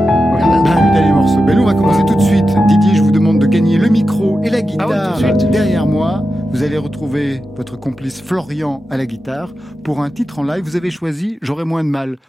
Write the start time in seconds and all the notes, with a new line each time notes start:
Already playing: E2 B2 E3 G#3 E5 F#5 G#5
0.08 B2 G#5
0.43 C2 A5
0.77 G2 G5
1.13 C3
1.48 G2
1.83 D#3 A5
2.18 G2
2.56 G#2 G#5
2.94 D#3
3.35 B3
3.77 D#3
4.23 D#4
4.73 D#3
5.17 G#1 D#2
5.22 G#3 B3 D#5
5.26 D#4 B4